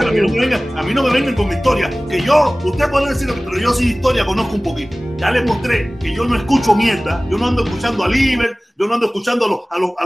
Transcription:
0.00 0.22 D#2 medium
0.00 0.28 D#3 medium
0.00 0.33 G3 medium
0.00 0.27 A#3 medium
0.00 1.09 A#3 medium
0.00 2.70 A#3 medium
0.00 0.28 D4 medium
0.00 0.28 F4 medium
0.00 0.29 A#4 loud
0.00 0.26 D5 medium
0.00 0.26 G5 medium
0.00 0.25 D6 medium
0.00 snare loud
0.00 closed hi-hat medium
0.00 shaker medium
0.15 shaker soft
0.27 0.50 D2 medium
0.27 0.55 D3 medium
0.27 1.29 C4 medium
0.27 0.35 C#4 medium
0.27 1.30 F4 medium
0.27 1.30 A4 loud
0.27 2.71 F5 medium
0.27 2.71 D6 medium
0.27 closed hi-hat medium
0.27 shaker medium
0.35 1.33 D4 medium
0.42 closed hi-hat soft
0.42 shaker soft
0.55 0.77 D2 loud
0.55 4.06 D3 medium
0.55 closed hi-hat medium
0.55 shaker medium
0.69 shaker soft
0.82 1.26 D2 loud
0.82 0.96 D#4 medium
0.82 closed hi-hat medium
0.96 1.36 F4 soft
0.96 shaker soft
1.09 1.64 A#3 medium
1.09 snare loud
1.09 closed hi-hat loud
1.09 shaker medium
1.24 shaker medium
1.36 1.59 F2 medium
1.36 1.92 F4 medium
1.36 1.63 D5 medium
1.36 kick loud
1.36 closed hi-hat medium
1.36 shaker medium
1.51 shaker soft
1.64 1.86 D3 loud
1.64 2.19 A#3 medium
1.64 2.66 C4 medium
1.64 1.71 C#4 medium
1.64 2.20 F4 medium
1.64 2.20 A4 loud
1.64 2.16 F5 medium
1.64 kick medium
1.64 closed hi-hat loud
1.64 shaker medium
1.71 2.23 D4 medium
1.79 shaker soft
1.91 2.13 D2 medium
1.91 2.46 F4 medium
1.91 closed hi-hat medium
2.07 shaker soft
2.19 2.41 D2 medium
2.19 3.01 A#3 medium
2.19 2.70 A#5 medium
2.19 snare loud
2.19 closed hi-hat medium
2.19 shaker medium
2.33 2.46 C5 medium
2.33 shaker soft
2.46 2.68 F2 medium
2.46 3.28 F4 medium
2.46 2.60 F4 medium
2.46 2.59 D5 medium
2.46 closed hi-hat medium
2.46 shaker soft
2.60 2.72 D4 medium
2.60 2.86 A#4 medium
2.60 closed hi-hat soft
2.60 shaker soft
2.73 3.15 A#1 loud
2.73 4.92 A#2 medium
2.73 3.75 C4 medium
2.73 3.75 D4 medium
2.73 3.75 F4 medium
2.73 3.76 G4 medium
2.73 kick medium
2.73 closed hi-hat medium
3.00 3.82 D4 soft
3.00 closed hi-hat medium
3.15 3.48 D2 medium
3.15 kick medium
3.28 4.64 F4 medium
3.28 snare loud
3.28 closed hi-hat medium
3.55 3.77 F2 medium
3.55 4.10 G3 medium
3.55 snare soft
3.55 closed hi-hat medium
3.69 kick medium
3.81 4.05 F2 medium
3.81 4.84 C4 medium
3.81 4.84 D4 medium
3.81 4.36 D4 medium
3.81 4.84 F4 medium
3.81 4.85 G4 medium
3.81 kick medium
3.81 closed hi-hat medium
4.10 4.36 A#1 medium
4.10 5.73 G3 soft
4.10 kick medium
4.10 closed hi-hat medium
4.37 4.59 D2 medium
4.37 4.97 D4 medium
4.37 snare medium
4.37 closed hi-hat medium
4.64 4.86 A#1 medium
4.64 4.98 F4 medium
4.64 closed hi-hat medium
4.78 closed hi-hat soft
4.90 5.13 D#2 loud
4.90 7.13 D#3 medium
4.90 5.92 A#3 medium
4.90 5.93 C4 medium
4.90 5.93 F4 medium
4.90 5.94 G4 medium
4.90 closed hi-hat medium
5.19 5.41 D#2 medium
5.19 6.01 C4 soft
5.19 closed hi-hat medium
5.46 5.68 C2 medium
5.46 6.81 G4 medium
5.46 snare loud
5.46 closed hi-hat medium
5.73 5.95 A#1 medium
5.73 6.00 A#3 medium
5.73 kick medium
5.73 closed hi-hat medium
5.99 6.23 D#2 medium
5.99 7.02 A#3 medium
5.99 6.15 A#3 medium
5.99 7.02 C4 medium
5.99 7.03 F4 medium
5.99 7.03 G4 medium
5.99 kick medium
5.99 closed hi-hat loud
6.15 6.54 C4 medium
6.28 6.72 C2 medium
6.28 7.09 A#3 medium
6.28 kick medium
6.28 closed hi-hat medium
6.55 7.91 C4 medium
6.55 6.82 D4 medium
6.55 6.81 A#4 medium
6.55 snare medium
6.55 closed hi-hat medium
6.83 7.05 D#2 medium
6.83 6.96 A#3 medium
6.83 7.16 G4 medium
6.83 6.96 G4 medium
6.83 closed hi-hat medium
6.97 7.23 G3 medium
6.97 7.23 D#4 medium
6.97 closed hi-hat soft
7.09 7.52 F2 loud
7.09 8.44 F3 medium
7.09 8.11 A3 medium
7.09 8.11 C4 medium
7.09 8.12 D#4 medium
7.09 8.12 G4 medium
7.09 kick medium
7.09 closed hi-hat medium
7.37 8.19 D#4 soft
7.37 closed hi-hat medium
7.52 7.84 G2 medium
7.52 kick loud
7.65 8.44 A4 medium
7.65 snare loud
7.65 closed hi-hat medium
7.92 8.14 A2 medium
7.92 8.44 C4 medium
7.92 snare soft
7.92 closed hi-hat medium
8.06 kick medium
8.18 8.42 A2 medium
8.18 8.44 A3 medium
8.18 8.44 C4 medium
8.18 8.44 D#4 medium
8.18 8.44 G4 medium
8.18 kick medium
8.18 closed hi-hat loud

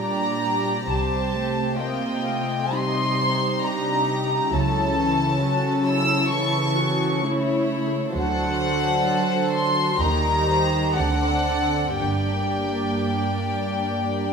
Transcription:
0.00 0.90 A#2 soft
0.00 0.88 G3 soft
0.00 0.88 D4 soft
0.00 0.88 G4 soft
0.00 0.87 D5 soft
0.00 0.90 A#5 medium
0.88 1.74 C2 soft
0.88 4.48 C3 soft
0.88 1.31 G3 soft
0.88 3.59 C4 soft
0.88 1.75 G4 soft
0.88 1.76 C5 soft
0.88 1.80 A5 medium
1.35 1.79 A3 soft
1.78 2.27 A#3 soft
1.78 2.74 F4 soft
1.78 2.73 D#5 soft
1.78 2.73 G5 medium
2.27 2.75 A3 soft
2.74 4.48 G3 soft
2.74 4.51 D#4 soft
2.74 3.19 D#5 soft
2.74 3.64 C6 medium
3.20 3.63 C5 soft
3.62 4.07 D4 soft
3.62 4.51 G4 soft
3.62 4.52 A#5 medium
4.06 4.51 D#4 medium
4.50 5.38 C#2 soft
4.50 8.16 C#3 soft
4.50 4.96 F#3 soft
4.50 6.28 C#4 medium
4.50 5.39 E4 soft
4.50 5.40 A4 medium
4.50 5.88 A5 medium
4.96 5.41 E3 soft
5.41 6.31 F#3 soft
5.41 5.86 F#4 medium
5.41 7.19 A4 soft
5.86 6.30 E4 soft
5.86 6.31 E6 medium
6.30 7.23 E3 soft
6.30 7.22 C#4 soft
6.30 6.76 E4 medium
6.30 7.21 C#6 medium
6.76 7.23 F#4 medium
7.23 8.16 A3 soft
7.23 8.16 E4 soft
7.23 8.16 E4 medium
7.23 8.16 C#5 soft
8.14 9.02 D2 soft
8.14 9.97 D3 soft
8.14 9.97 F#3 soft
8.14 9.03 F#4 soft
8.14 9.97 A4 soft
8.14 9.97 C5 soft
8.14 9.49 F#5 medium
9.08 10.00 F#4 soft
9.54 10.00 C6 medium
10.00 10.93 D#2 soft
10.00 10.97 D#3 soft
10.00 10.97 G3 soft
10.00 10.97 D#4 soft
10.00 10.95 G4 soft
10.00 10.49 A#4 soft
10.00 10.97 A#5 medium
10.49 10.96 C5 soft
10.96 11.95 D2 soft
10.96 11.99 D3 soft
10.96 11.99 C4 soft
10.96 11.97 D4 soft
10.96 11.98 A4 soft
10.96 11.98 D5 soft
10.96 11.98 F#5 medium
11.97 12.99 G1 soft
11.97 14.33 G2 soft
11.97 14.33 A#3 soft
11.97 14.33 D4 soft
11.97 14.33 G4 soft
11.97 14.33 D5 soft
11.97 14.33 G5 soft

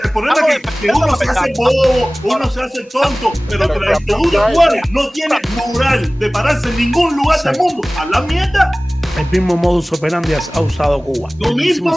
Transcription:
0.04 kick loud
0.04 shaker soft
0.35 shaker medium
0.50 shaker soft
0.64 kick loud
0.64 snare loud
0.64 shaker soft
0.94 1.03 G#1 medium
0.94 shaker medium
1.09 2.19 D#2 medium
1.09 shaker soft
1.24 kick loud
1.24 shaker soft
1.55 shaker medium
1.70 shaker soft
1.84 kick loud
1.84 snare loud
1.84 shaker soft
2.15 shaker medium
2.30 shaker soft
2.44 kick loud
2.44 shaker soft
2.75 shaker medium
2.90 shaker soft
3.04 kick loud
3.04 snare loud
3.04 shaker soft
3.33 3.43 A#1 medium
3.33 shaker medium
3.49 4.59 F1 medium
3.49 shaker soft
3.64 kick loud
3.64 shaker soft
3.95 shaker medium
4.10 shaker soft
4.24 kick medium
4.24 snare medium
4.24 shaker soft
4.55 shaker medium
4.70 shaker soft
4.84 kick medium
4.84 shaker soft
5.15 shaker medium
5.30 shaker soft
5.44 kick loud
5.44 snare medium
5.44 shaker soft
5.59 low woodblock medium
5.74 5.83 D#2 medium
5.74 shaker medium
5.89 6.99 A#1 medium
5.89 shaker soft
6.04 kick loud
6.04 shaker soft
6.34 shaker medium
6.50 shaker soft
6.64 kick loud
6.64 snare medium
6.64 shaker soft
6.93 low woodblock medium
6.93 shaker medium
7.09 shaker soft
7.24 kick loud
7.24 shaker soft
7.54 shaker medium
7.69 shaker soft
7.83 kick medium
7.83 snare medium
7.83 shaker soft
7.98 low woodblock medium
8.13 8.23 F2 medium
8.13 shaker medium
8.29 9.39 C2 medium
8.29 shaker soft
8.44 kick loud
8.44 shaker soft
8.73 low woodblock medium
8.73 shaker medium
8.89 shaker soft
9.03 kick medium
9.03 snare medium
9.03 shaker soft
9.18 low woodblock medium
9.34 shaker medium
9.49 shaker soft
9.64 kick loud
9.64 shaker soft
9.94 shaker medium
10.09 shaker soft
10.24 kick medium
10.24 snare medium
10.24 shaker soft
10.39 low woodblock medium
10.54 10.63 G#1 medium
10.54 shaker medium
10.69 11.49 D#2 medium
10.69 shaker soft
10.84 kick loud
10.84 shaker soft
11.15 shaker medium
11.30 shaker soft
11.44 kick medium
11.44 snare medium
11.44 shaker soft

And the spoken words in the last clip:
El problema es que, que uno se hace bobo, uno se hace tonto, pero que la dictadura cubana no tiene moral de pararse en ningún lugar del mundo. Hablar mierda, El mismo modus operandi has- ha usado Cuba. lo mismo mismísimo.